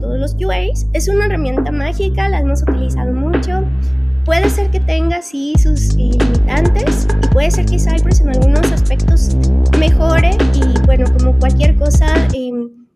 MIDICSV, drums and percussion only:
0, 0, Header, 1, 2, 480
1, 0, Start_track
1, 0, Tempo, 441176
1, 276, Time_signature, 4, 2, 24, 8
1, 13438, End_track
2, 0, Start_track
2, 0, Title_t, "Drums"
2, 1715, Note_on_c, 9, 38, 99
2, 1824, Note_off_c, 9, 38, 0
2, 2917, Note_on_c, 9, 38, 99
2, 3026, Note_off_c, 9, 38, 0
2, 3637, Note_on_c, 9, 38, 102
2, 3746, Note_off_c, 9, 38, 0
2, 4834, Note_on_c, 9, 38, 97
2, 4943, Note_off_c, 9, 38, 0
2, 6036, Note_on_c, 9, 36, 121
2, 6145, Note_off_c, 9, 36, 0
2, 6272, Note_on_c, 9, 69, 75
2, 6381, Note_off_c, 9, 69, 0
2, 6422, Note_on_c, 9, 42, 60
2, 6531, Note_off_c, 9, 42, 0
2, 6665, Note_on_c, 9, 42, 33
2, 6754, Note_on_c, 9, 38, 108
2, 6754, Note_on_c, 9, 69, 71
2, 6773, Note_off_c, 9, 42, 0
2, 6863, Note_off_c, 9, 38, 0
2, 6863, Note_off_c, 9, 69, 0
2, 6904, Note_on_c, 9, 42, 61
2, 6905, Note_on_c, 9, 36, 106
2, 7013, Note_off_c, 9, 42, 0
2, 7014, Note_off_c, 9, 36, 0
2, 7146, Note_on_c, 9, 42, 35
2, 7238, Note_on_c, 9, 36, 102
2, 7239, Note_on_c, 9, 37, 66
2, 7239, Note_on_c, 9, 69, 74
2, 7255, Note_off_c, 9, 42, 0
2, 7347, Note_off_c, 9, 36, 0
2, 7348, Note_off_c, 9, 37, 0
2, 7348, Note_off_c, 9, 69, 0
2, 7389, Note_on_c, 9, 42, 57
2, 7479, Note_on_c, 9, 38, 107
2, 7498, Note_off_c, 9, 42, 0
2, 7588, Note_off_c, 9, 38, 0
2, 7630, Note_on_c, 9, 42, 49
2, 7719, Note_on_c, 9, 37, 71
2, 7719, Note_on_c, 9, 69, 77
2, 7738, Note_off_c, 9, 42, 0
2, 7828, Note_off_c, 9, 37, 0
2, 7828, Note_off_c, 9, 69, 0
2, 7868, Note_on_c, 9, 37, 70
2, 7868, Note_on_c, 9, 42, 61
2, 7961, Note_on_c, 9, 36, 121
2, 7977, Note_off_c, 9, 37, 0
2, 7977, Note_off_c, 9, 42, 0
2, 8070, Note_off_c, 9, 36, 0
2, 8201, Note_on_c, 9, 37, 38
2, 8201, Note_on_c, 9, 69, 71
2, 8310, Note_off_c, 9, 37, 0
2, 8310, Note_off_c, 9, 69, 0
2, 8349, Note_on_c, 9, 42, 59
2, 8458, Note_off_c, 9, 42, 0
2, 8590, Note_on_c, 9, 42, 33
2, 8681, Note_on_c, 9, 69, 71
2, 8699, Note_off_c, 9, 42, 0
2, 8790, Note_off_c, 9, 69, 0
2, 8827, Note_on_c, 9, 42, 60
2, 8829, Note_on_c, 9, 36, 111
2, 8935, Note_off_c, 9, 42, 0
2, 8938, Note_off_c, 9, 36, 0
2, 9071, Note_on_c, 9, 42, 35
2, 9161, Note_on_c, 9, 36, 110
2, 9163, Note_on_c, 9, 69, 71
2, 9180, Note_off_c, 9, 42, 0
2, 9270, Note_off_c, 9, 36, 0
2, 9272, Note_off_c, 9, 69, 0
2, 9309, Note_on_c, 9, 37, 53
2, 9309, Note_on_c, 9, 42, 58
2, 9399, Note_on_c, 9, 38, 118
2, 9418, Note_off_c, 9, 37, 0
2, 9418, Note_off_c, 9, 42, 0
2, 9507, Note_off_c, 9, 38, 0
2, 9544, Note_on_c, 9, 42, 51
2, 9548, Note_on_c, 9, 36, 61
2, 9638, Note_on_c, 9, 69, 74
2, 9653, Note_off_c, 9, 42, 0
2, 9656, Note_off_c, 9, 36, 0
2, 9747, Note_off_c, 9, 69, 0
2, 9788, Note_on_c, 9, 42, 60
2, 9880, Note_on_c, 9, 36, 125
2, 9896, Note_off_c, 9, 42, 0
2, 9989, Note_off_c, 9, 36, 0
2, 10121, Note_on_c, 9, 69, 69
2, 10229, Note_off_c, 9, 69, 0
2, 10266, Note_on_c, 9, 42, 60
2, 10375, Note_off_c, 9, 42, 0
2, 10508, Note_on_c, 9, 42, 32
2, 10597, Note_on_c, 9, 38, 111
2, 10597, Note_on_c, 9, 69, 68
2, 10616, Note_off_c, 9, 42, 0
2, 10706, Note_off_c, 9, 38, 0
2, 10706, Note_off_c, 9, 69, 0
2, 10744, Note_on_c, 9, 42, 60
2, 10745, Note_on_c, 9, 36, 115
2, 10853, Note_off_c, 9, 36, 0
2, 10853, Note_off_c, 9, 42, 0
2, 10987, Note_on_c, 9, 42, 34
2, 11076, Note_on_c, 9, 36, 112
2, 11078, Note_on_c, 9, 37, 57
2, 11078, Note_on_c, 9, 69, 70
2, 11096, Note_off_c, 9, 42, 0
2, 11185, Note_off_c, 9, 36, 0
2, 11187, Note_off_c, 9, 37, 0
2, 11187, Note_off_c, 9, 69, 0
2, 11229, Note_on_c, 9, 42, 58
2, 11318, Note_on_c, 9, 38, 114
2, 11337, Note_off_c, 9, 42, 0
2, 11427, Note_off_c, 9, 38, 0
2, 11464, Note_on_c, 9, 42, 51
2, 11555, Note_on_c, 9, 37, 64
2, 11555, Note_on_c, 9, 69, 73
2, 11573, Note_off_c, 9, 42, 0
2, 11664, Note_off_c, 9, 37, 0
2, 11664, Note_off_c, 9, 69, 0
2, 11704, Note_on_c, 9, 37, 66
2, 11704, Note_on_c, 9, 42, 59
2, 11795, Note_on_c, 9, 36, 127
2, 11812, Note_off_c, 9, 37, 0
2, 11812, Note_off_c, 9, 42, 0
2, 11904, Note_off_c, 9, 36, 0
2, 12034, Note_on_c, 9, 37, 36
2, 12034, Note_on_c, 9, 69, 73
2, 12143, Note_off_c, 9, 37, 0
2, 12143, Note_off_c, 9, 69, 0
2, 12178, Note_on_c, 9, 42, 58
2, 12287, Note_off_c, 9, 42, 0
2, 12417, Note_on_c, 9, 42, 31
2, 12510, Note_on_c, 9, 69, 68
2, 12526, Note_off_c, 9, 42, 0
2, 12619, Note_off_c, 9, 69, 0
2, 12656, Note_on_c, 9, 42, 57
2, 12662, Note_on_c, 9, 36, 107
2, 12765, Note_off_c, 9, 42, 0
2, 12770, Note_off_c, 9, 36, 0
2, 12899, Note_on_c, 9, 42, 33
2, 12990, Note_on_c, 9, 69, 69
2, 12995, Note_on_c, 9, 36, 108
2, 13008, Note_off_c, 9, 42, 0
2, 13099, Note_off_c, 9, 69, 0
2, 13104, Note_off_c, 9, 36, 0
2, 13140, Note_on_c, 9, 37, 52
2, 13140, Note_on_c, 9, 42, 57
2, 13227, Note_on_c, 9, 38, 114
2, 13249, Note_off_c, 9, 37, 0
2, 13249, Note_off_c, 9, 42, 0
2, 13336, Note_off_c, 9, 38, 0
2, 13378, Note_on_c, 9, 42, 46
2, 13384, Note_on_c, 9, 36, 65
2, 13438, Note_off_c, 9, 36, 0
2, 13438, Note_off_c, 9, 42, 0
2, 13438, End_track
0, 0, End_of_file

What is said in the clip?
todos los QAs. Es una herramienta mágica, la hemos utilizado mucho. Puede ser que tenga, sí, sus eh, limitantes y puede ser que Cypress en algunos aspectos mejore y bueno, como cualquier cosa, em,